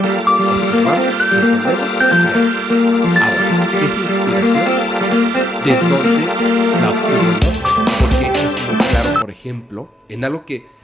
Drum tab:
HH |----------------|----------------|----------------|----------------|
SD |----------------|----------------|----------------|----------------|
BD |----------------|----------------|----------------|----------------|

HH |xxx-x-x-x-x-o-x-|
SD |----o-------o---|
BD |o----oo------o--|